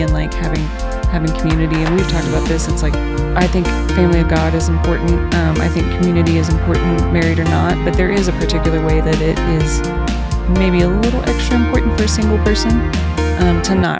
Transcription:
Already playing: analog synth pad C5
0.08 analog synth bass F1, analog synth pad A3 C4 F4, kick, closed hi-hat
0.32 analog synth bass F1, closed hi-hat
0.44 closed hi-hat
0.55 kick, snare, closed hi-hat
0.79 analog synth bass F1, closed hi-hat
0.92 closed hi-hat
1.03 analog synth bass F1, kick, closed hi-hat
1.27 analog synth bass F1, closed hi-hat
1.39 closed hi-hat
1.51 analog synth bass F1, kick, clap, closed hi-hat
1.75 analog synth bass F1, clap, open hi-hat
1.86 clap, closed hi-hat
1.98 analog synth bass A#1, analog synth pad D3 F3 A#3 F4, synth pluck D3, synth keys D4 F4 A#4, kick, closed hi-hat, crash
2.22 synth pluck F3, closed hi-hat
2.34 analog synth bass A#1
2.46 analog synth bass A#1, synth pluck A#3, snare, closed hi-hat
2.70 analog synth bass A#1, synth pluck F4, kick, closed hi-hat
2.93 synth keys D4 F4 A#4, synth pluck D5, kick, closed hi-hat
3.17 analog synth bass A#1, synth pluck D3, kick, closed hi-hat
3.41 analog synth bass A#1, synth pluck F3, snare, closed hi-hat
3.65 analog synth bass A#1, synth pluck A#3, synth keys D4 F4 A#4, open hi-hat
3.89 analog synth bass D#2, analog synth pad D#3 A#3, synth pluck D#3, synth keys D#4 F4 A#4, closed hi-hat
4.13 synth pluck F3, kick, closed hi-hat
4.24 analog synth bass D#2
4.36 analog synth bass D#2, synth pluck A#3, snare, closed hi-hat
4.60 analog synth bass D#2, synth pluck F4, closed hi-hat
4.84 synth keys D#4 F4 A#4, synth pluck D#5, kick, closed hi-hat
5.08 analog synth bass D#2, synth pluck D#3, kick, closed hi-hat
5.32 analog synth bass D#2, synth pluck F3, snare, closed hi-hat
5.55 analog synth bass D#2, synth pluck A#3, synth keys D#4 F4 A#4, open hi-hat
5.79 analog synth bass F2, analog synth pad C3 F3 A3, synth pluck F3, synth keys C4 F4 A4, kick, closed hi-hat
6.03 synth pluck A3, closed hi-hat
6.15 analog synth bass F2
6.27 analog synth bass F2, synth pluck C4, snare, closed hi-hat
6.50 analog synth bass F2, synth pluck A4, kick, closed hi-hat
6.74 synth keys C4 F4 A4, synth pluck F5, kick, closed hi-hat
6.98 analog synth bass F2, synth pluck F3, kick, closed hi-hat
7.22 analog synth bass F2, synth pluck A3, snare, closed hi-hat
7.46 analog synth bass F2, synth keys C4 F4 G4, synth pluck C4, open hi-hat
7.69 analog synth bass G#1, analog synth pad C3 D#3 G#3 D#4, synth pluck D#3, synth keys C4 D#4 G#4, closed hi-hat
7.94 synth pluck G#3, kick, closed hi-hat
8.06 analog synth bass G#1
8.17 analog synth bass G#1, synth pluck C4, snare, closed hi-hat
8.41 analog synth bass G#1, synth pluck G#4, closed hi-hat
8.65 synth keys C4 D#4 G#4, synth pluck D#5, kick, closed hi-hat
8.89 analog synth bass G#1, synth pluck D#3, kick, closed hi-hat
9.13 analog synth bass G#1, synth pluck G#3, snare, closed hi-hat
9.36 analog synth bass G#1, synth keys C4 D#4 F4, synth pluck C4, closed hi-hat
9.60 analog synth bass A#1, analog synth pad D3 F3 A#3 F4, synth pluck D3, synth keys D4 F4 A#4, kick, closed hi-hat
9.84 synth pluck F3, closed hi-hat
9.96 analog synth bass A#1
10.08 analog synth bass A#1, synth pluck A#3, snare, closed hi-hat
10.31 analog synth bass A#1, synth pluck F4, kick, closed hi-hat
10.56 synth keys D4 F4 A#4, synth pluck D5, kick, closed hi-hat
10.79 analog synth bass A#1, synth pluck D3, kick, closed hi-hat
11.03 analog synth bass A#1, synth pluck F3, snare, closed hi-hat
11.27 analog synth bass A#1, synth pluck A#3, synth keys D4 F4 A#4, open hi-hat
11.50 analog synth bass D#2, analog synth pad D#3 F3, synth pluck D#3, synth keys D#4 F4 A#4, closed hi-hat
11.74 synth pluck F3, kick, closed hi-hat
11.86 analog synth bass D#2
11.98 analog synth bass D#2, synth pluck A#3, snare, closed hi-hat
12.22 analog synth bass D#2, synth pluck F4, closed hi-hat
12.46 synth keys D#4 F4 G4, synth pluck D#5, kick, closed hi-hat
12.70 analog synth bass D#2, synth pluck D#3, kick, closed hi-hat
12.93 analog synth bass D#2, synth pluck F3, snare, closed hi-hat
13.17 analog synth bass D#2, synth pluck A#3, synth keys D#4 F4 A#4, open hi-hat
13.41 analog synth bass F2, analog synth pad C3 F3 A3, synth pluck F3, synth keys C4 F4 A4, kick, closed hi-hat
13.65 synth pluck A3, closed hi-hat
13.77 analog synth bass F2

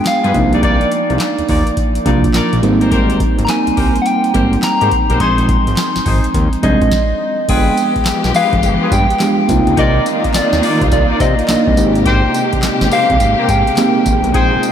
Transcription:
Already playing: fm electric piano G#3 B3 D4 F4 G#4
0.05 soft synth lead F5, snare, clap, closed hi-hat
0.24 analog synth bass G2, horn section F4 G#4 B4, closed hi-hat
0.34 analog synth bass C2, fm electric piano F3 A#3 D4 D#4, kick, closed hi-hat
0.52 horn section D#4 F4 A#4 D5, closed hi-hat
0.63 horn section D#4 F4 A#4 D5, soft synth lead D5, kick, closed hi-hat
0.81 closed hi-hat
0.92 closed hi-hat
1.10 analog synth bass C2, closed hi-hat
1.20 snare, clap, closed hi-hat
1.39 analog synth bass D#2, closed hi-hat
1.48 analog synth bass D#2, horn section D#4 F4 A#4 D5, kick, open hi-hat
1.67 closed hi-hat
1.77 kick, closed hi-hat
1.95 closed hi-hat
2.05 analog synth bass C2, fm electric piano F3 A#3 D4 F4, horn section D#4 F4 A#4 D5, kick, closed hi-hat
2.24 kick, closed hi-hat
2.34 analog synth bass A#1, horn section D#4 F4 A#4 D5, snare, clap, closed hi-hat
2.53 analog synth bass A#1, closed hi-hat
2.62 analog synth bass G#1, fm electric piano G3 A#3 C4 D#4, closed hi-hat
2.81 horn section G4 A#4 C5, closed hi-hat
2.91 horn section G4 A#4 C5, kick, closed hi-hat
3.10 closed hi-hat
3.20 kick, closed hi-hat
3.39 analog synth bass G#1, closed hi-hat
3.45 soft synth lead A#5, snare, clap, closed hi-hat
3.50 soft synth lead G#5
3.67 analog synth bass C2, closed hi-hat
3.77 analog synth bass C2, horn section G4 A#4 C5, kick, open hi-hat
3.96 closed hi-hat
4.02 soft synth lead F#5, closed hi-hat
4.07 soft synth lead G5
4.24 closed hi-hat
4.34 analog synth bass G#1, fm electric piano G3 A#3 C4 D#4, horn section G4 A#4 C5, kick, closed hi-hat
4.53 closed hi-hat
4.63 soft synth lead A#5, snare, clap, closed hi-hat
4.81 analog synth bass G#2, horn section G4 A#4 C5, closed hi-hat
4.91 kick, closed hi-hat
5.10 analog synth bass B1, horn section G4 A#4 C5, closed hi-hat
5.20 analog synth bass A#1, fm electric piano F3 G#3 C4 D#4, horn section D#4 G#4 C5, soft synth lead C6, kick, closed hi-hat
5.38 closed hi-hat
5.49 kick, closed hi-hat
5.67 analog synth bass G#1, closed hi-hat
5.77 snare, clap, closed hi-hat
5.96 analog synth bass G#1, snare, closed hi-hat
6.05 analog synth bass G#1, horn section D#4 G#4 C5, kick, open hi-hat
6.24 closed hi-hat
6.34 analog synth bass D#2, kick, closed hi-hat
6.53 closed hi-hat
6.62 analog synth bass C2, fm electric piano F3 G#3 C4 D4, horn section D#4 G#4 C5, soft synth lead D#5, kick, closed hi-hat
6.81 analog synth bass A#1, kick, closed hi-hat
6.92 kick, snare
7.48 analog synth bass G1, string section F3 G#3 B3 G4, fm electric piano G#3 B3 D4 F4, horn section F4 G#4 B4, soft synth lead G5, kick, closed hi-hat, crash
7.77 closed hi-hat, tambourine
7.96 analog synth bass B1, kick, closed hi-hat
8.05 snare, clap, closed hi-hat, tambourine
8.24 analog synth bass B1, snare
8.34 horn section F4 G#4 B4, soft synth lead F5, open hi-hat, tambourine
8.53 analog synth bass G1, kick, closed hi-hat
8.63 analog synth bass G1, closed hi-hat, tambourine
8.81 horn section F4 G#4 B4
8.91 analog synth bass G2, soft synth lead G5, kick, closed hi-hat, tambourine
9.10 closed hi-hat
9.20 fm electric piano G#3 B3 D4 G4, snare, clap, closed hi-hat, tambourine
9.48 analog synth bass C2, string section D#3 A#3 D#4 F4, fm electric piano A#3 C4 D#4 F4, kick, closed hi-hat, tambourine
9.67 analog synth bass C#2, closed hi-hat
9.77 analog synth bass C2, horn section D#4 F4 A#4 D5, soft synth lead D#5, kick, closed hi-hat
10.06 closed hi-hat, tambourine
10.24 analog synth bass D#2, kick, closed hi-hat
10.34 soft synth lead D5, snare, clap, closed hi-hat, tambourine
10.53 analog synth bass D#2, snare
10.63 horn section D#4 F4 A#4 D5, open hi-hat, tambourine
10.81 analog synth bass C2, kick, closed hi-hat
10.91 analog synth bass C2, soft synth lead D5, kick, closed hi-hat, tambourine
11.10 horn section D#4 F4 A#4 D5
11.16 soft synth lead D5
11.20 analog synth bass C3, soft synth lead D#5, kick, closed hi-hat, tambourine
11.39 closed hi-hat
11.48 analog synth bass C2, fm electric piano A#3 D4 D#4 F4, snare, clap, closed hi-hat, tambourine
11.67 analog synth bass C2, kick
11.77 analog synth bass G#1, string section C3 G#3 A#3 G4, fm electric piano A#3 C4 D#4 G4, closed hi-hat, tambourine
11.95 closed hi-hat
12.06 horn section G4 A#4 C5, soft synth lead G5, kick, closed hi-hat
12.34 closed hi-hat, tambourine
12.53 analog synth bass G#1, kick, closed hi-hat
12.63 snare, clap, closed hi-hat, tambourine
12.81 analog synth bass G#1, snare
12.91 horn section G4 A#4 C5, soft synth lead F5, open hi-hat, tambourine
13.10 analog synth bass C2, kick, closed hi-hat
13.20 analog synth bass G#1, closed hi-hat, tambourine
13.38 horn section G4 A#4 C5
13.49 analog synth bass G#2, soft synth lead G5, kick, closed hi-hat, tambourine
13.67 closed hi-hat
13.77 fm electric piano A#3 C4 D#4 G4, snare, clap, closed hi-hat, tambourine
14.06 analog synth bass G#1, kick, closed hi-hat, tambourine
14.24 analog synth bass B1, closed hi-hat
14.34 analog synth bass A#1, string section C3 D#4, fm electric piano C4 D#4 F4 G#4, horn section D#4 G#4 C5, soft synth lead G5, kick, closed hi-hat
14.63 closed hi-hat, tambourine

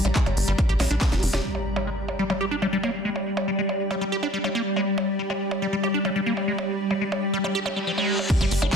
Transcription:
Already playing: ambient pad G3 G4 D5 A#5
0.05 analog synth bass A#1, acid bass G3, closed hi-hat, percussion blips
0.16 acid bass G#3, kick, clap, closed hi-hat
0.26 analog synth bass G1, closed hi-hat, percussion blips
0.37 analog synth bass G1, open hi-hat
0.48 analog synth bass G1, acid bass G3, closed hi-hat
0.58 acid bass G3, kick, closed hi-hat, percussion blips
0.69 analog synth bass A#1, acid bass G4, closed hi-hat
0.80 analog synth bass A#1, acid bass G#3, snare, open hi-hat, percussion blips
0.91 analog synth bass A#1, acid bass D4, closed hi-hat
1.01 acid bass G3, kick, snare, clap, closed hi-hat
1.12 analog synth bass F1, acid bass G4, snare, closed hi-hat, percussion blips
1.23 analog synth bass F1, acid bass A#3, open hi-hat
1.33 analog synth bass F1, acid bass G4, snare, closed hi-hat, percussion blips
1.44 ambient pad G3 G4, impact
1.55 ambient pad D5, percussion blips
1.76 acid bass G3, percussion blips
1.87 acid bass G#3
1.94 ambient pad G5
2.08 percussion blips
2.19 acid bass G3
2.30 acid bass G3, percussion blips
2.41 acid bass G4
2.51 acid bass D4
2.62 acid bass G3, percussion blips
2.73 acid bass G3
2.83 acid bass A#3, percussion blips
3.05 acid bass G#3
3.16 percussion blips
3.37 percussion blips
3.48 acid bass G3
3.59 acid bass G#3
3.69 percussion blips
3.91 acid bass G3, percussion blips
4.01 acid bass G3
4.12 acid bass G4
4.23 acid bass D4, percussion blips
4.33 acid bass G3
4.44 acid bass G3, percussion blips
4.55 acid bass A#3
4.76 acid bass G#3, percussion blips
4.98 percussion blips
5.19 acid bass G3
5.30 acid bass G#3, percussion blips
5.51 percussion blips
5.62 acid bass G3
5.73 acid bass G3
5.83 acid bass G4, percussion blips
5.94 acid bass D4
6.05 acid bass G3, percussion blips
6.16 acid bass G3
6.26 acid bass A#3
6.37 percussion blips
6.48 acid bass G#3
6.58 percussion blips
6.91 acid bass G3, percussion blips
7.01 acid bass G#3
7.12 percussion blips
7.33 acid bass G3
7.44 acid bass G3, reverse cymbal, percussion blips
7.55 acid bass G4
7.66 acid bass G3, percussion blips
7.76 acid bass G3
7.87 acid bass F3
7.98 acid bass G#3, percussion blips
8.19 acid bass G3, percussion blips
8.30 ambient pad G3, kick, closed hi-hat, crash, impact
8.41 analog synth bass G1, acid bass G3, percussion blips
8.51 analog synth bass G1, acid bass G3, open hi-hat
8.62 analog synth bass G1, acid bass D4, closed hi-hat, percussion blips
8.73 acid bass G3, kick, clap, closed hi-hat

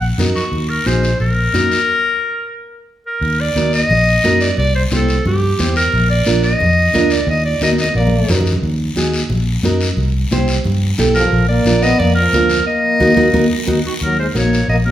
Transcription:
Already playing: fingered electric bass A#1
0.18 fingered electric bass F#2, nylon-string guitar D#4 F#4 A#4, high conga, low conga, short guiro
0.36 clarinet F#4, short guiro
0.52 fingered electric bass D#2, long guiro
0.69 clarinet A#4
0.86 fingered electric bass A#1, nylon-string guitar D#4 F#4 G#4, clarinet C5, high conga, short guiro
1.03 short guiro
1.20 fingered electric bass A#1, clarinet A#4, long guiro
1.53 fingered electric bass F#2, nylon-string guitar D#4 F#4 A#4, high conga, short guiro
1.72 short guiro
3.06 clarinet A#4
3.21 fingered electric bass D#2, long guiro
3.40 clarinet D5
3.56 fingered electric bass D#2, nylon-string guitar D#4 F#4 A#4, high conga, short guiro
3.73 clarinet D#5, short guiro
3.90 fingered electric bass A#1, low conga, long guiro
4.23 fingered electric bass F#2, nylon-string guitar D#4 F#4 A#4, high conga, short guiro
4.41 clarinet D5, short guiro
4.57 fingered electric bass C2, clarinet D5, long guiro
4.76 clarinet C5
4.91 fingered electric bass C2, nylon-string guitar E4 G4 C5, clarinet A4, high conga, short guiro
5.09 short guiro
5.25 fingered electric bass G2, clarinet G4, low conga, long guiro
5.59 fingered electric bass E2, nylon-string guitar E4 G4 C5, high conga, short guiro
5.76 clarinet A#4, short guiro
5.92 fingered electric bass A#1, long guiro
6.10 clarinet D5
6.26 fingered electric bass A#1, nylon-string guitar D4 F4 A#4, high conga, short guiro
6.42 clarinet D#5, short guiro
6.59 fingered electric bass F2, low conga, long guiro
6.94 fingered electric bass D2, nylon-string guitar D4 F4 A#4, high conga, short guiro
7.10 clarinet D5, short guiro
7.27 fingered electric bass D#2, clarinet D#5, long guiro
7.45 clarinet D5
7.61 fingered electric bass D#2, nylon-string guitar D#4 F#4 A#4, clarinet D#5, high conga, short guiro
7.73 high conga
7.78 clarinet D#5, short guiro
7.84 high conga
7.95 fingered electric bass A#1, french horn A#3, clarinet D5, long guiro
8.07 low conga
8.28 fingered electric bass F#2, nylon-string guitar D#4 F#4 A#4, low conga, short guiro
8.41 low conga
8.46 short guiro
8.52 low conga
8.62 fingered electric bass D#2, long guiro
8.96 fingered electric bass D#2, nylon-string guitar D#4 F#4 G#4, high conga, short guiro
9.14 short guiro
9.29 fingered electric bass A#1, low conga, long guiro
9.63 fingered electric bass F#2, nylon-string guitar D#4 F#4 A#4, high conga, short guiro
9.81 short guiro
9.97 fingered electric bass C2, low conga, long guiro
10.31 fingered electric bass C2, nylon-string guitar E4 G4 C5, high conga, short guiro
10.48 short guiro
10.64 fingered electric bass G2, low conga, long guiro
10.98 fingered electric bass B1, nylon-string guitar E4 G4 A4, high conga, short guiro
11.15 french horn F3, clarinet A#4, short guiro
11.32 fingered electric bass A#1, long guiro
11.49 french horn A#3, clarinet D5
11.65 fingered electric bass A#1, nylon-string guitar D4 F4 A#4, high conga, short guiro
11.82 french horn B3, clarinet D#5, short guiro
11.99 fingered electric bass F2, french horn A#3, clarinet D5, low conga, long guiro
12.15 french horn F3, clarinet A#4
12.33 fingered electric bass D2, nylon-string guitar D4 F4 A#4, high conga, short guiro
12.49 short guiro
12.67 french horn A#3, clarinet D#5
13.00 fingered electric bass D#2, nylon-string guitar D#4 F#4 A#4, high conga, long guiro
13.16 fingered electric bass D#2, nylon-string guitar D#4 F#4 A#4, high conga, long guiro
13.33 fingered electric bass D#2, nylon-string guitar D#4 F#4 A#4, high conga, long guiro
13.67 fingered electric bass D#2, nylon-string guitar D#4 F#4 A#4, high conga, long guiro
13.86 french horn D#3, clarinet F#4
14.01 fingered electric bass D#2, french horn F#3, clarinet A#4, long guiro
14.19 french horn G#3, clarinet C5
14.34 fingered electric bass A#1, french horn A#3, nylon-string guitar D#4 F#4 A#4, clarinet C#5, high conga, short guiro
14.53 short guiro
14.68 fingered electric bass A#1, french horn A#3, clarinet D#5, long guiro
14.85 french horn F#3, clarinet A#4, high conga

